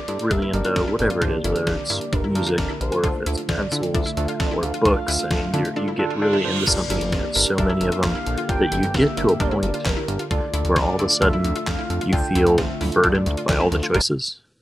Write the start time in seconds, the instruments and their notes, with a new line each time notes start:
Already playing: analog synth pad D3 A#3 G4, analog synth lead D5
0.08 analog synth bass G2, tine electric piano D4 G4 A4, synth arpeggio sound E4, closed hi-hat
0.19 closed hi-hat
0.31 analog synth bass G1, synth arpeggio sound D4, tine electric piano D4 G4 A#4, analog synth lead E5, kick, closed hi-hat
0.42 synth arpeggio sound E4
0.53 analog synth bass G1, tine electric piano D4 G4 A#4, analog synth lead D5, closed hi-hat
0.65 synth arpeggio sound F4, closed hi-hat
0.76 analog synth bass G1, tine electric piano D4 G4 A#4, kick, snare, closed hi-hat
0.88 synth arpeggio sound E4
0.99 analog synth bass G1, tine electric piano D4 G4 A#4, analog synth lead D5, closed hi-hat
1.10 synth arpeggio sound F4, closed hi-hat
1.22 analog synth bass G1, tine electric piano D4 G4 C5, synth arpeggio sound F4, kick, closed hi-hat
1.44 analog synth bass G1, tine electric piano D4 G4 A#4, synth arpeggio sound E4, analog synth lead D5, closed hi-hat
1.56 closed hi-hat
1.67 analog synth bass G1, tine electric piano D4 G4 A#4, synth arpeggio sound F4, kick, snare, closed hi-hat
1.90 analog synth bass G2, tine electric piano D4 G4 A#4, synth arpeggio sound E4, closed hi-hat
2.01 closed hi-hat
2.13 analog synth bass G1, synth arpeggio sound D4, tine electric piano D4 G4 A#4, analog synth lead A#4, kick, closed hi-hat
2.24 synth arpeggio sound E4
2.35 analog synth bass G2, tine electric piano D4 G4 A#4, closed hi-hat
2.46 synth arpeggio sound F4, closed hi-hat
2.58 analog synth bass G1, tine electric piano D4 G4 A#4, kick, snare, closed hi-hat
2.69 synth arpeggio sound E4
2.81 analog synth bass A#1, tine electric piano D4 G4 A#4, analog synth lead C5, closed hi-hat
2.92 synth arpeggio sound F4, closed hi-hat
3.03 analog synth bass D2, analog synth pad A3 F4, tine electric piano D4 F4 A4, synth arpeggio sound F4, kick, closed hi-hat
3.26 analog synth bass D2, tine electric piano D4 F4 A4, synth arpeggio sound E4, closed hi-hat
3.38 closed hi-hat
3.49 analog synth bass D2, tine electric piano D4 F4 A4, synth arpeggio sound F4, analog synth lead D5, kick, snare, closed hi-hat
3.72 analog synth bass D3, tine electric piano D4 F4 A4, synth arpeggio sound E4, closed hi-hat
3.83 closed hi-hat
3.94 analog synth bass D2, tine electric piano D4 F4 A4, synth arpeggio sound D4, analog synth lead E5, kick, closed hi-hat
4.06 synth arpeggio sound E4
4.17 analog synth bass D2, tine electric piano D4 F4 A4, closed hi-hat
4.26 synth arpeggio sound F4, analog synth lead F5, closed hi-hat
4.35 analog synth lead E5
4.40 analog synth bass D2, tine electric piano D4 F4 A4, kick, snare, closed hi-hat
4.44 analog synth lead D5
4.51 synth arpeggio sound E4, analog synth lead E5
4.62 analog synth bass D2, tine electric piano D4 F4 A4, analog synth lead F5, closed hi-hat
4.74 synth arpeggio sound F4, closed hi-hat
4.85 analog synth bass D2, tine electric piano D4 F4 A4, synth arpeggio sound F4, kick, closed hi-hat
5.08 analog synth bass D2, tine electric piano D4 F4 A4, synth arpeggio sound E4, closed hi-hat
5.19 closed hi-hat
5.31 analog synth bass D2, tine electric piano D4 F4 A4, synth arpeggio sound F4, kick, snare, closed hi-hat
5.54 analog synth bass D3, tine electric piano D4 F4 A4, synth arpeggio sound E4, closed hi-hat
5.65 closed hi-hat
5.76 synth arpeggio sound D4, tine electric piano D4 F4 A4, reverse cymbal
5.88 synth arpeggio sound E4
5.99 tine electric piano D4 F4 A4
6.10 synth arpeggio sound F4
6.22 tine electric piano D4 F4 A4
6.33 synth arpeggio sound E4
6.45 tine electric piano D4 F4 C5
6.56 synth arpeggio sound F4
6.67 analog synth bass G1, analog synth pad D3 A#3 G4, tine electric piano D4 G4 A#4, synth arpeggio sound F4, analog synth lead D5, kick, closed hi-hat, crash
6.90 analog synth bass G1, tine electric piano D4 G4 A#4, synth arpeggio sound E4, closed hi-hat
7.01 analog synth bass G1, closed hi-hat
7.12 analog synth bass G1, tine electric piano D4 G4 A#4, synth arpeggio sound F4, kick, snare, closed hi-hat
7.35 analog synth bass G1, tine electric piano D4 G4 A#4, synth arpeggio sound E4, closed hi-hat
7.47 closed hi-hat
7.58 analog synth bass G1, synth arpeggio sound D4, tine electric piano D4 G4 A#4, analog synth lead E5, kick, closed hi-hat
7.70 synth arpeggio sound E4
7.81 analog synth bass G1, tine electric piano D4 G4 A#4, closed hi-hat
7.92 synth arpeggio sound F4, closed hi-hat
8.04 analog synth bass A#1, tine electric piano D4 G4 A#4, analog synth lead F5, kick, snare, clap, closed hi-hat
8.15 synth arpeggio sound E4
8.26 analog synth bass A#1, tine electric piano D4 G4 A4, closed hi-hat
8.38 synth arpeggio sound F4, closed hi-hat
8.49 analog synth bass G1, tine electric piano D4 G4 A#4, synth arpeggio sound F4, analog synth lead G5, kick, closed hi-hat
8.72 analog synth bass G1, tine electric piano D4 G4 A4, synth arpeggio sound E4, closed hi-hat
8.83 analog synth bass G1, closed hi-hat
8.94 analog synth bass G1, tine electric piano D4 G4 A#4, synth arpeggio sound F4, analog synth lead E5, kick, snare, closed hi-hat
9.17 analog synth bass G1, tine electric piano D4 G4 A#4, synth arpeggio sound E4, closed hi-hat
9.29 closed hi-hat
9.40 analog synth bass G1, synth arpeggio sound D4, tine electric piano D4 G4 A#4, analog synth lead D5, kick, closed hi-hat
9.47 analog synth lead C5
9.51 synth arpeggio sound E4, analog synth lead D5
9.63 analog synth bass G1, tine electric piano D4 G4 A#4, closed hi-hat
9.74 synth arpeggio sound F4, closed hi-hat
9.85 analog synth bass G1, tine electric piano D4 G4 A#4, analog synth lead A#4, kick, snare, clap, closed hi-hat
9.97 synth arpeggio sound E4
10.08 analog synth bass G1, tine electric piano D4 G4 A#4, closed hi-hat
10.19 synth arpeggio sound F4, closed hi-hat
10.31 analog synth bass D2, analog synth pad D3 A3 F4, tine electric piano D4 F4 A4, synth arpeggio sound F4, analog synth lead D5, kick, closed hi-hat
10.54 analog synth bass D2, tine electric piano D4 F4 A4, synth arpeggio sound E4, closed hi-hat
10.65 analog synth bass D2, closed hi-hat
10.76 analog synth bass D2, tine electric piano D4 F4 A4, synth arpeggio sound F4, kick, snare, closed hi-hat
10.99 analog synth bass D2, tine electric piano D4 F4 A4, synth arpeggio sound E4, closed hi-hat
11.10 closed hi-hat
11.22 analog synth bass D2, tine electric piano D4 F4 A4, synth arpeggio sound D4, analog synth lead E5, kick, closed hi-hat
11.33 synth arpeggio sound E4
11.44 analog synth bass D2, tine electric piano D4 F4 A4, closed hi-hat
11.56 synth arpeggio sound F4, closed hi-hat
11.67 analog synth bass F2, tine electric piano D4 F4 A4, analog synth lead F5, kick, snare, clap, closed hi-hat
11.79 synth arpeggio sound E4
11.90 analog synth bass F2, tine electric piano D4 F4 A4, closed hi-hat
12.01 synth arpeggio sound F4, closed hi-hat
12.13 analog synth bass D2, tine electric piano D4 F4 A4, synth arpeggio sound F4, analog synth lead G5, kick, closed hi-hat
12.35 analog synth bass D2, tine electric piano D4 F4 A4, synth arpeggio sound E4, closed hi-hat
12.47 analog synth bass D2, closed hi-hat
12.58 analog synth bass D2, tine electric piano D4 F4 C5, synth arpeggio sound F4, analog synth lead E5, kick, snare, closed hi-hat
12.81 analog synth bass D2, tine electric piano D4 F4 A4, synth arpeggio sound E4, open hi-hat
12.92 closed hi-hat
13.03 analog synth bass D2, synth arpeggio sound D4, tine electric piano D4 F4 A4, analog synth lead D5, kick, closed hi-hat
13.15 synth arpeggio sound E4
13.26 analog synth bass D2, tine electric piano D4 F4 A4, closed hi-hat
13.37 synth arpeggio sound F4, closed hi-hat
13.49 analog synth bass D2, tine electric piano D4 F4 A4, analog synth lead A4, kick, snare, clap, closed hi-hat
13.60 synth arpeggio sound E4
13.72 analog synth bass D2, tine electric piano D4 F4 A4, closed hi-hat
13.83 synth arpeggio sound F4, closed hi-hat
13.94 analog synth bass G1, analog synth pad A#3, tine electric piano D4 G4 A#4, synth arpeggio sound F4, kick, closed hi-hat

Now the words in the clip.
really into whatever it is, whether it's music or if it's pencils or books. I mean, you you get really into something and you have so many of them that you get to a point where all of a sudden you feel burdened by all the choices,